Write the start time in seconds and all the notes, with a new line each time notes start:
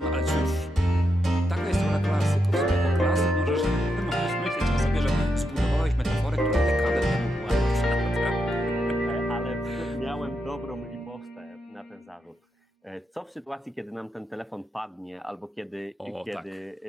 Already playing: D#2 D#4 G4 C5
0.27 D#3 G3 A#3 C4 D#4 G4 A#4
0.76 F2 F3 C4 D#4 A4
1.24 F3 C4 D#4 A4
1.56 F3 G3 A#3 D4 F4
1.72 G2 D3 F3 A#3 D4 G4
2.04 F3 G3 A#3 D4 F4
2.20 D3 F3 A#3 D4 G4
2.52 F3 A3 C4 D#4 F4 A4 D5
2.68 F2 F3 C4 D#4 A4
3.00 D#4 F4 C5
3.15 F3 C4 D#4 A4
3.48 D4 F4 A#4
3.63 A#1 D3 F3 G3 A#3 D4 F4 G4
4.11 D3 F3 A#3 D4 G4 F5
4.29 C5
4.46 D5
4.60 F1 D3 F3 A#3 D4 G4 C5
4.79 G4
4.96 D4
5.07 D3 F3 A#3 D4 G4
5.56 A#1 D3 F3 A#3 D4 G4
6.05 A1 D3 F3 A#3 D4 G4
6.38 D#4 G4 C5
6.53 D2 D3 F3 A#3 D4 F4 G4 A#4 D5
6.85 F3 G3 A#3 D4 F4
7.02 B1 D3 F3 A#3 D4 G4
7.34 muted upright bass stroke
7.48 A#1 A#2 D3 F3 A#3 C4 D4 G4 A#4
7.53 G4
7.84 A#4
7.99 G4
8.16 A#4
8.31 G4
8.48 F4
8.63 A#3